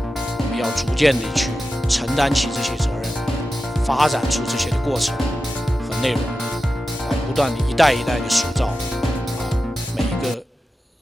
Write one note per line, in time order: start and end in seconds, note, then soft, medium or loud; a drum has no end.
0.00 0.12 A#2 medium
0.00 0.13 D4 medium
0.00 0.13 F4 medium
0.00 0.13 A#4 medium
0.00 0.13 F5 medium
0.15 0.24 A#1 medium
0.15 0.49 D4 medium
0.15 0.49 F4 medium
0.15 0.49 A#4 medium
0.15 0.49 F5 loud
0.15 open hi-hat loud
0.15 tambourine medium
0.27 0.36 A#1 medium
0.27 closed hi-hat medium
0.27 tambourine soft
0.40 0.48 A#1 loud
0.40 kick loud
0.40 snare loud
0.40 closed hi-hat medium
0.51 0.60 A#2 medium
0.51 0.62 D4 medium
0.51 0.62 F4 medium
0.51 0.62 A#4 medium
0.51 0.62 F5 medium
0.63 0.72 A#2 loud
0.63 0.80 D4 medium
0.63 0.80 F4 medium
0.63 0.80 A#4 medium
0.63 0.80 F5 loud
0.63 open hi-hat loud
0.63 tambourine medium
0.75 0.84 F1 medium
0.75 closed hi-hat medium
0.75 tambourine soft
0.88 0.96 A#1 loud
0.88 1.21 C4 medium
0.88 1.21 F4 medium
0.88 1.21 A#4 medium
0.88 1.21 F5 loud
0.88 kick loud
0.88 closed hi-hat medium
0.99 1.08 A#1 medium
0.99 open hi-hat medium
1.11 1.20 A#1 medium
1.11 open hi-hat loud
1.11 tambourine medium
1.23 1.32 A#1 medium
1.23 1.69 C4 medium
1.23 1.69 F4 medium
1.23 1.69 A#4 medium
1.23 1.69 G5 loud
1.23 closed hi-hat medium
1.23 tambourine soft
1.35 1.44 A#1 loud
1.35 kick loud
1.35 snare loud
1.35 closed hi-hat loud
1.35 tambourine soft
1.48 1.56 A#1 medium
1.48 closed hi-hat medium
1.60 1.68 A#1 medium
1.60 open hi-hat loud
1.60 tambourine medium
1.71 1.80 A#1 medium
1.71 2.05 C4 medium
1.71 2.05 F4 medium
1.71 2.05 A#4 medium
1.71 2.05 F5 medium
1.71 closed hi-hat medium
1.71 tambourine soft
1.84 1.92 A#1 loud
1.84 kick loud
1.84 closed hi-hat medium
1.95 2.04 A#2 medium
2.07 2.16 A#1 loud
2.07 2.41 C4 medium
2.07 2.41 F4 medium
2.07 2.41 A#4 medium
2.07 2.41 F5 loud
2.07 open hi-hat loud
2.07 tambourine medium
2.19 2.28 A#1 medium
2.19 closed hi-hat medium
2.19 tambourine soft
2.31 2.40 A#1 loud
2.31 kick loud
2.31 snare loud
2.31 closed hi-hat medium
2.44 2.52 A#2 medium
2.44 2.54 C4 medium
2.44 2.54 F4 medium
2.44 2.54 A#4 medium
2.44 2.54 F5 medium
2.44 closed hi-hat medium
2.56 2.64 A#2 loud
2.56 2.72 C4 loud
2.56 2.72 F4 medium
2.56 2.72 A#4 medium
2.56 2.72 F5 loud
2.56 open hi-hat loud
2.56 tambourine medium
2.67 2.76 A#1 medium
2.67 closed hi-hat medium
2.67 tambourine soft
2.79 2.88 A#1 loud
2.79 3.13 D4 medium
2.79 3.13 F4 medium
2.79 3.13 A#4 medium
2.79 3.13 F5 loud
2.79 kick loud
2.79 closed hi-hat medium
2.79 tambourine soft
2.92 3.00 A#1 medium
3.04 3.12 A#1 medium
3.04 open hi-hat loud
3.04 tambourine medium
3.15 3.24 A#1 medium
3.15 3.61 D4 medium
3.15 3.61 F4 medium
3.15 3.61 A#4 medium
3.15 3.61 G5 loud
3.15 closed hi-hat medium
3.15 tambourine soft
3.27 3.36 A#1 loud
3.27 kick loud
3.27 snare loud
3.27 closed hi-hat loud
3.27 tambourine soft
3.40 3.48 A#1 medium
3.52 3.60 A#1 medium
3.52 open hi-hat loud
3.52 tambourine medium
3.64 3.72 A#1 medium
3.64 3.97 D4 medium
3.64 3.97 F4 medium
3.64 3.97 A#4 medium
3.64 3.97 F5 medium
3.64 closed hi-hat medium
3.64 tambourine soft
3.76 3.84 A#1 loud
3.76 kick loud
3.76 closed hi-hat medium
3.76 tambourine soft
3.88 3.96 A#2 medium
3.99 4.08 A#1 loud
3.99 4.33 D4 medium
3.99 4.33 F4 medium
3.99 4.33 A#4 medium
3.99 4.33 F5 loud
3.99 open hi-hat loud
3.99 tambourine medium
4.12 4.20 A#1 medium
4.12 closed hi-hat medium
4.12 tambourine soft
4.23 4.32 A#1 loud
4.23 kick loud
4.23 snare loud
4.23 closed hi-hat medium
4.23 tambourine soft
4.35 4.44 A#2 medium
4.35 4.46 D4 medium
4.35 4.46 F4 medium
4.35 4.46 A#4 medium
4.35 4.46 F5 medium
4.47 4.56 A#2 loud
4.47 4.64 D4 medium
4.47 4.64 F4 medium
4.47 4.64 A#4 medium
4.47 4.64 F5 loud
4.47 open hi-hat loud
4.47 tambourine medium
4.59 4.68 F1 medium
4.59 closed hi-hat medium
4.59 tambourine soft
4.71 4.80 A#1 loud
4.71 5.05 D4 medium
4.71 5.05 F4 medium
4.71 5.05 A4 medium
4.71 5.05 F5 loud
4.71 kick loud
4.71 closed hi-hat medium
4.83 4.92 A#1 medium
4.96 5.04 A#1 medium
4.96 open hi-hat loud
4.96 tambourine medium
5.07 5.16 A#1 medium
5.07 5.53 D4 medium
5.07 5.53 F4 medium
5.07 5.53 A4 medium
5.07 5.53 G5 loud
5.07 closed hi-hat medium
5.07 tambourine soft
5.19 5.28 A#1 loud
5.19 kick loud
5.19 snare loud
5.19 closed hi-hat medium
5.19 tambourine soft
5.32 5.40 A#1 medium
5.43 5.52 A#1 medium
5.43 open hi-hat loud
5.43 tambourine medium
5.55 5.64 A#1 medium
5.55 5.89 D4 medium
5.55 5.89 F4 medium
5.55 5.89 A4 medium
5.55 5.89 F5 medium
5.55 closed hi-hat medium
5.55 tambourine soft
5.68 5.76 A#1 loud
5.68 kick loud
5.68 closed hi-hat medium
5.68 tambourine soft
5.80 5.88 A#2 medium
5.91 6.00 A#1 medium
5.91 6.25 D4 medium
5.91 6.25 F4 medium
5.91 6.25 A4 medium
5.91 6.25 F5 loud
5.91 open hi-hat loud
5.91 tambourine medium
6.04 6.12 A#1 medium
6.04 closed hi-hat medium
6.04 tambourine soft
6.16 6.24 A#1 loud
6.16 kick loud
6.16 snare loud
6.16 closed hi-hat medium
6.16 tambourine soft
6.28 6.36 A#2 medium
6.28 6.38 D4 medium
6.28 6.38 F4 medium
6.28 6.38 A4 medium
6.28 6.38 F5 medium
6.39 6.48 A#2 loud
6.39 6.56 D4 medium
6.39 6.56 F4 medium
6.39 6.56 A4 medium
6.39 6.56 F5 loud
6.39 open hi-hat loud
6.39 tambourine medium
6.51 6.60 A#1 medium
6.51 closed hi-hat medium
6.51 tambourine soft
6.63 6.72 A#1 loud
6.63 6.97 D4 medium
6.63 6.97 F4 medium
6.63 6.97 A#4 medium
6.63 6.97 F5 loud
6.63 kick loud
6.63 closed hi-hat medium
6.76 6.84 A#1 medium
6.87 6.96 A#1 loud
6.87 open hi-hat loud
6.87 tambourine medium
6.99 7.08 A#1 medium
6.99 7.45 D4 medium
6.99 7.45 F4 medium
6.99 7.45 A#4 medium
6.99 7.45 G5 loud
6.99 closed hi-hat medium
6.99 tambourine soft
7.11 7.20 A#1 loud
7.11 kick loud
7.11 snare loud
7.11 closed hi-hat medium
7.24 7.32 A#1 medium
7.35 7.44 A#1 medium
7.35 open hi-hat loud
7.35 tambourine medium
7.47 7.56 A#1 medium
7.47 7.81 D4 medium
7.47 7.81 F4 medium
7.47 7.81 A#4 medium
7.47 7.81 F5 loud
7.47 closed hi-hat medium
7.47 tambourine soft
7.59 7.68 A#1 loud
7.59 kick loud
7.59 closed hi-hat medium
7.59 tambourine soft
7.71 7.80 A#2 medium
7.83 7.92 A#1 medium
7.83 8.17 D4 loud
7.83 8.17 F4 medium
7.83 8.17 A#4 medium
7.83 8.17 F5 loud
7.83 open hi-hat loud
7.83 tambourine medium
7.95 8.04 A#1 medium
7.95 closed hi-hat medium
7.95 tambourine soft
8.08 8.16 A#1 loud
8.08 kick medium
8.08 snare loud
8.08 closed hi-hat medium
8.19 8.28 A#2 medium
8.19 8.30 D4 medium
8.19 8.30 F4 medium
8.19 8.30 A#4 medium
8.19 8.30 F5 medium
8.31 8.40 A#2 loud
8.31 8.48 D4 medium
8.31 8.48 F4 medium
8.31 8.48 A#4 medium
8.31 8.48 F5 loud
8.31 open hi-hat loud
8.31 tambourine medium
8.43 8.52 F1 medium
8.43 closed hi-hat medium
8.43 tambourine soft
8.55 8.64 A#1 loud
8.55 8.89 C4 medium
8.55 8.89 F4 medium
8.55 8.89 A#4 medium
8.55 8.89 F5 loud
8.55 kick loud
8.55 closed hi-hat medium
8.55 tambourine soft
8.67 8.76 A#1 medium
8.67 open hi-hat medium
8.79 8.88 A#1 medium
8.79 open hi-hat loud
8.79 tambourine medium
8.91 9.00 A#1 medium
8.91 9.37 C4 medium
8.91 9.37 F4 medium
8.91 9.37 A#4 medium
8.91 9.37 G5 loud
8.91 closed hi-hat medium
8.91 tambourine soft
9.03 9.12 A#1 loud
9.03 kick loud
9.03 snare loud
9.03 closed hi-hat loud
9.03 tambourine soft
9.15 9.24 A#1 medium
9.15 closed hi-hat medium
9.27 9.36 A#1 medium
9.27 open hi-hat loud
9.27 tambourine medium
9.40 9.48 A#1 medium
9.40 9.73 C4 medium
9.40 9.73 F4 medium
9.40 9.73 A#4 medium
9.40 9.73 F5 medium
9.40 closed hi-hat medium
9.40 tambourine soft
9.51 9.60 A#1 loud
9.51 kick loud
9.51 closed hi-hat loud
9.51 tambourine soft
9.63 9.72 A#2 medium
9.76 9.84 A#1 medium
9.76 open hi-hat loud
9.76 tambourine medium
9.87 9.96 A#1 medium
9.87 closed hi-hat medium
9.87 tambourine soft
9.99 10.08 A#2 loud
9.99 kick loud
9.99 snare loud
9.99 closed hi-hat loud
9.99 high tom medium
9.99 tambourine soft
10.12 10.20 A#1 medium
10.12 10.34 C4 loud
10.12 10.34 F4 medium
10.12 10.34 A#4 medium
10.12 10.34 F5 loud
10.12 high tom medium
10.23 10.32 A#2 medium
10.23 open hi-hat loud
10.23 tambourine medium